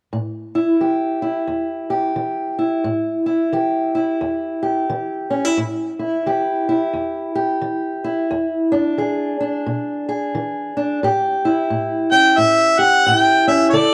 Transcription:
0.12 steel-string acoustic guitar A2
0.55 steel-string acoustic guitar E4
0.80 steel-string acoustic guitar E3 G4
1.22 steel-string acoustic guitar E4
1.47 steel-string acoustic guitar E2
1.90 steel-string acoustic guitar G4
2.16 steel-string acoustic guitar E3
2.59 steel-string acoustic guitar E4
2.84 steel-string acoustic guitar A2
3.26 steel-string acoustic guitar E4
3.53 steel-string acoustic guitar E3 G4
3.95 steel-string acoustic guitar E4
4.21 steel-string acoustic guitar E2
4.63 steel-string acoustic guitar G4
4.90 steel-string acoustic guitar E3
5.30 steel-string acoustic guitar C#4
5.45 steel-string acoustic guitar E4
5.57 steel-string acoustic guitar A2
5.99 steel-string acoustic guitar E4
6.26 steel-string acoustic guitar E3 G4
6.69 steel-string acoustic guitar E4
6.93 steel-string acoustic guitar E2
7.35 steel-string acoustic guitar G4
7.62 steel-string acoustic guitar E3
8.04 steel-string acoustic guitar E4
8.31 steel-string acoustic guitar E2
8.72 steel-string acoustic guitar D4
8.98 steel-string acoustic guitar E3 G#4
9.40 steel-string acoustic guitar D4
9.66 steel-string acoustic guitar B2
10.09 steel-string acoustic guitar G#4
10.35 steel-string acoustic guitar E3
10.77 steel-string acoustic guitar D4
11.03 steel-string acoustic guitar A2 G4
11.45 steel-string acoustic guitar E4
11.70 steel-string acoustic guitar A2
12.11 steel-string acoustic guitar C#4, harmonica G5
12.38 steel-string acoustic guitar A2, harmonica E5
12.79 steel-string acoustic guitar G4, harmonica F#5
13.06 steel-string acoustic guitar A2 E4, harmonica F#5
13.18 harmonica G5
13.47 steel-string acoustic guitar C#4, harmonica E5
13.70 steel-string acoustic guitar D3, harmonica C#5 D5
13.74 steel-string acoustic guitar A4

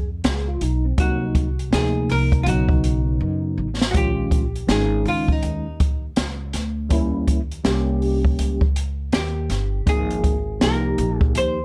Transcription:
Already playing: upright bass F2
0.24 upright bass C#2, tine electric piano G#4, snare, closed hi-hat
0.48 tine electric piano F4
0.61 upright bass B1, tine electric piano D#4, closed hi-hat
0.85 tine electric piano C4
0.97 upright bass C2, tine electric piano C3 F#3 A#3 D#4, hollow-body jazz guitar F#4, kick, closed hi-hat
1.35 kick, closed hi-hat
1.59 closed hi-hat
1.71 upright bass D2, tine electric piano C3 F3 A#3 D#4, hollow-body jazz guitar G#4, snare, closed hi-hat
2.09 upright bass C2, hollow-body jazz guitar A#4, open hi-hat
2.32 kick, closed hi-hat
2.43 upright bass B1, tine electric piano C#3 F#3 B3, hollow-body jazz guitar F4, closed hi-hat
2.48 tine electric piano D#4, hollow-body jazz guitar F#4
2.69 kick
2.84 closed hi-hat
3.21 upright bass F#2
3.58 upright bass A1
3.81 snare
3.91 upright bass A#1, tine electric piano D#3 G#3, hollow-body jazz guitar F#4, kick, closed hi-hat
3.95 tine electric piano C#4 F4, hollow-body jazz guitar G4
4.31 kick, closed hi-hat
4.56 closed hi-hat
4.67 upright bass G#1, tine electric piano D#3 G#3 C#4 D#4, hollow-body jazz guitar G#4, snare, closed hi-hat
5.05 upright bass C#2, hollow-body jazz guitar F4, open hi-hat
5.28 hollow-body jazz guitar D#4, kick
5.43 upright bass D#2, closed hi-hat
5.80 kick, closed hi-hat
6.16 upright bass C#2, snare, closed hi-hat
6.53 upright bass D2, snare, closed hi-hat
6.89 upright bass D#2, tine electric piano G3 A#3 C#4 E4, kick, closed hi-hat
7.27 kick, closed hi-hat
7.51 closed hi-hat
7.64 upright bass C2, tine electric piano G3 A#3 C#4 G4, snare, closed hi-hat
8.02 open hi-hat
8.25 kick
8.39 upright bass C#2, closed hi-hat
8.61 kick
8.76 closed hi-hat
9.12 upright bass D#2, hollow-body jazz guitar G4, snare, closed hi-hat
9.50 upright bass G1, snare, closed hi-hat
9.86 upright bass G#1, tine electric piano F3 A#3 D#4 G#4, hollow-body jazz guitar G#4, kick, closed hi-hat
10.11 closed hi-hat
10.24 kick, closed hi-hat
10.60 upright bass C2, tine electric piano F3 A#3 D#4 G4, hollow-body jazz guitar A#4, snare, closed hi-hat
10.98 upright bass A#1, closed hi-hat
11.18 hollow-body jazz guitar G#4, kick
11.35 upright bass D#2, hollow-body jazz guitar C5, closed hi-hat

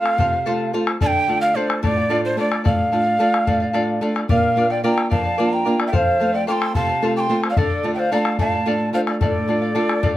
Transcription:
Already playing: nylon-string guitar A3 C4 F4, charango A4 C5 F5, quena F5
0.06 bombo rim
0.18 nylon-string guitar C3, charango A4 C5 F5, bombo low
0.33 charango C5 F5
0.46 nylon-string guitar A3 C4 F4, charango A4 C5 F5
0.73 nylon-string guitar A3 C4 F4, charango A4 C5 F5
0.87 charango C5 F5, bombo rim
1.01 nylon-string guitar D3, charango A4 D5 F5, quena A5, bombo low
1.07 quena G5
1.28 nylon-string guitar A3 D4 F4, charango A4 D5 F5
1.41 charango D5 F5, quena F5, bombo rim
1.55 nylon-string guitar A3 D4 F4, charango A4 D5 F5, quena C5
1.70 bombo rim
1.83 nylon-string guitar A2, charango A4 D5 F5, quena D5, bombo low
1.97 charango D5 F5
2.10 nylon-string guitar A3 D4 F4, charango A4 D5 F5
2.25 quena C5
2.37 nylon-string guitar A3 D4 F4, charango A4 D5 F5, quena D5
2.51 charango D5 F5, bombo rim
2.64 nylon-string guitar A2, charango A4 D5 F5, quena F5, bombo rim, bombo low
2.92 nylon-string guitar A3 D4 F4, charango A4 D5 F5, bombo rim
3.06 charango D5 F5
3.19 nylon-string guitar A3 D4 F4, charango A4 D5 F5
3.34 bombo rim
3.47 nylon-string guitar A2, charango A4 D5 F5, bombo low
3.60 charango D5 F5
3.73 nylon-string guitar A3 D4 F4, charango A4 D5 F5, bombo rim
4.01 nylon-string guitar A3 D4 F4, charango A4 D5 F5
4.15 charango D5 F5, bombo rim
4.29 nylon-string guitar A#2, pan flute A#4, charango A#4 D5 F5, quena F5, bombo low
4.56 nylon-string guitar A#3 D4 F4, charango A#4 D5 F5
4.70 pan flute D5, charango D5 F5, quena G5, bombo rim
4.84 nylon-string guitar A#3 D4 F4, charango A#4 D5 F5, pan flute G5, quena A#5
4.98 bombo rim
5.10 nylon-string guitar F2, charango A#4 D5 F5, pan flute F5, quena A5, bombo low
5.24 charango D5 F5
5.38 nylon-string guitar A#3 D4 F4, charango A#4 D5 F5
5.53 pan flute G5, quena A#5
5.65 nylon-string guitar A#3 D4 F4, charango A#4 D5 F5
5.79 charango D5 F5, bombo rim
5.86 pan flute E5, quena G5
5.92 nylon-string guitar F2, charango A4 C5 F5, pan flute C5, quena G5, bombo low
5.97 quena F5
6.19 nylon-string guitar A3 C4 F4, charango A4 C5 F5
6.33 charango C5 F5, pan flute D5, quena G5, bombo rim
6.47 nylon-string guitar A3 C4 F4, charango A4 C5 F5, pan flute G5, quena D6
6.52 quena C6
6.62 bombo rim
6.75 nylon-string guitar C3, charango A4 C5 F5, pan flute F5, quena A5, bombo low
6.88 charango C5 F5
7.02 nylon-string guitar A3 C4 F4, charango A4 C5 F5
7.16 pan flute G5, quena D6
7.20 quena C6
7.29 nylon-string guitar A3 C4 F4, charango A4 C5 F5
7.43 charango C5 F5, bombo rim
7.50 pan flute D5, quena F5
7.57 nylon-string guitar D3, charango A4 D5 F5, pan flute A4, quena D5, bombo low
7.83 nylon-string guitar A3 D4 F4, charango A4 D5 F5
7.94 pan flute C5 E5, charango F5, quena G5, bombo rim
7.99 charango D5, quena F5
8.12 nylon-string guitar A3 D4 F4, charango A4 D5 F5, pan flute F5, quena A#5
8.18 quena A5
8.25 bombo rim
8.38 nylon-string guitar A2, charango A4 D5 F5, pan flute F5, quena A5, bombo low
8.52 charango D5 F5
8.66 nylon-string guitar A3 D4 F4, charango A4 D5 F5
8.93 nylon-string guitar A3 D4 F4, charango A4 D5 F5, pan flute C5, quena F5
9.07 charango D5 F5, bombo rim
9.21 nylon-string guitar A2, charango A4 D5 F5, pan flute A4, quena E5, bombo low
9.26 quena D5
9.48 nylon-string guitar A3 D4 F4, charango A4 D5 F5, bombo rim
9.62 charango D5 F5
9.75 nylon-string guitar A3 D4 F4, charango A4 D5 F5, bombo rim
9.89 bombo rim
10.03 nylon-string guitar A2, charango A4 D5 F5, bombo rim, bombo low

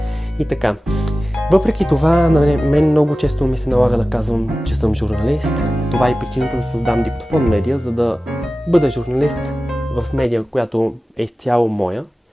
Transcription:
Already playing: upright bass A1, grand piano B4 C#5 F#5
0.72 muted upright bass stroke
0.86 upright bass G#1, grand piano D#3 G#3 C4 G4
1.34 grand piano C5 D#5 G#5
1.80 upright bass C2, grand piano D#5 G5
1.84 grand piano C5
2.13 grand piano F5
2.17 grand piano C5
2.28 grand piano D#3 G#3 C4 G4
2.58 grand piano D#5
2.73 upright bass D#2, grand piano C#5
2.77 grand piano F#4 A#4
3.07 grand piano C5
3.12 grand piano F#4
3.23 upright bass G1
3.70 upright bass G#1
4.48 grand piano D#3 C4 C#4 F4, muted upright bass stroke
4.65 upright bass C#2
5.12 grand piano G#4 C5 D#5
5.44 grand piano D#3 C4 C#4 F4
5.59 upright bass G#1, grand piano G#4 C5 F5
5.94 grand piano C5 F5 G#5
6.41 grand piano A#4 D#5 F#5
6.52 upright bass C2
6.85 grand piano A#4 D#5 F#5
7.15 upright bass D#2
7.30 upright bass F#2, grand piano D#3 A3 C4 F4 F5
7.36 grand piano A4 C5
7.46 upright bass F2
8.26 grand piano C#3 A#3 C4 G#4 C#5
8.42 upright bass A#1, grand piano D#5
8.75 grand piano F5
9.21 grand piano C#3 A#3 C4 G#4 D#5
9.36 upright bass C#2, grand piano C#5
9.69 grand piano C5
10.18 grand piano A#4

